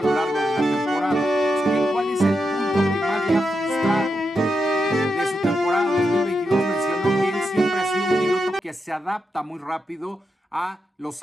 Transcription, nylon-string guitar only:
X:1
M:4/4
L:1/8
Q:1/4=112
K:Dphr
V:1 name="Nylon-string guitar"
[D,A,D^F] z [D,A,DF] z [D,A,DF] z [D,A,DF] z | [G,,D,G,B,DG] z [G,,D,G,B,DG] z [C,=E,G,C=E] z [C,E,G,CE] z | [A,,E,A,C] z [A,,E,A,C] z [B,,F,B,DF] z [B,,F,B,DF] z | [C,E,G,CG] z [C,E,G,CG] z [D,A,D^F] z [D,A,DF] z |]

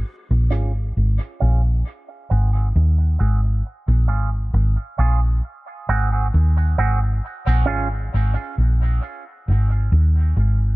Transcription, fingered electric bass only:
X:1
M:4/4
L:1/16
Q:1/4=67
K:Bbm
V:1 name="Fingered electric bass" clef=bass
z B,,, A,,,2 A,,, z B,,,2 z2 A,,,2 E,,2 A,,,2 | z B,,, A,,,2 A,,, z B,,,2 z2 A,,,2 E,,2 A,,,2 | z B,,, A,,,2 A,,, z B,,,2 z2 A,,,2 E,,2 A,,,2 |]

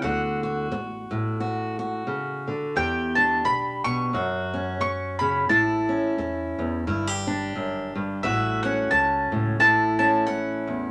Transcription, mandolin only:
X:1
M:4/4
L:1/8
Q:"Swing" 1/4=88
K:Edor
V:1 name="Mandolin"
f4 z4 | g a b c'3 c' b | a4 z4 | e f a2 a a f2 |]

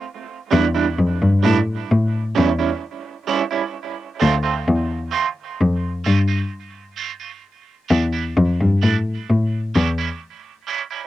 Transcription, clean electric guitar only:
X:1
M:4/4
L:1/16
Q:1/4=65
K:Dm
V:1 name="Clean electric guitar"
z2 [G,DE] [G,DE] z2 [G,DE] z3 [G,^CE] [G,CE] z2 [G,CE] [G,CE] | z2 [A,CF] [A,CF] z2 [A,CF] z3 [A,CF] [A,CF] z2 [A,CF] [A,CF] | z2 [G,DE] [G,DE] z2 [G,DE] z3 [G,^CE] [G,CE] z2 [G,CE] [G,CE] |]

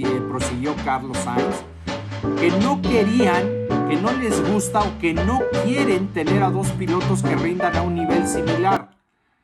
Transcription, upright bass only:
X:1
M:4/4
L:1/8
Q:"Swing" 1/4=164
K:G
V:1 name="Upright bass" clef=bass
A,,,2 E,,2 D,,2 F,,2 | E,,2 ^G,,2 A,,2 F,,2 | G,,2 A,,2 B,,2 E,,2 | B,,,2 D,,2 E,, z B,,,2 |
A,,,2 C,,2 B,,,2 C,,2 | D,,2 =F,,2 (3G,, F,, D,, B,,2 |]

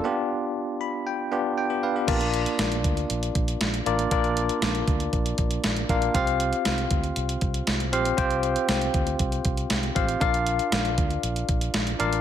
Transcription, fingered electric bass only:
X:1
M:4/4
L:1/8
Q:1/4=118
K:Bblyd
V:1 name="Fingered electric bass" clef=bass
z8 | B,,,2 B,,, D,, B,,, B,,, B,,, A,,, | B,,,2 B,,, D,, B,,, B,,, B,,, B,,, | C,,2 C,, D,, C,, C,, C,, B,,, |
C,,2 C,, D,, C,, C,, C,, A,,, | B,,,2 B,,, D,, B,,, B,,, B,,, A,,, |]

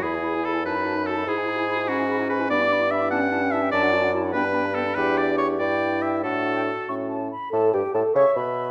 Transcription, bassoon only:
X:1
M:6/8
L:1/8
Q:3/8=97
K:Emix
V:1 name="Bassoon" clef=bass
E,,3 F,,3 | G,,6 | [K:Edor] G,,6 | F,,3 G,,3 |
E,,3 G,,3 | A,,3 A,,2 z | A,, G,, A,, C, B,,2 |]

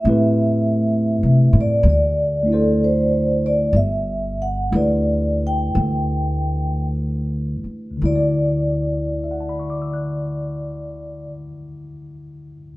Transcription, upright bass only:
X:1
M:4/4
L:1/8
Q:"Swing" 1/4=57
K:D
V:1 name="Upright bass" clef=bass
A,,2- (3A,, =C, A,, D,,4 | G,,,2 D,,2 D,,3 z | D,,8 |]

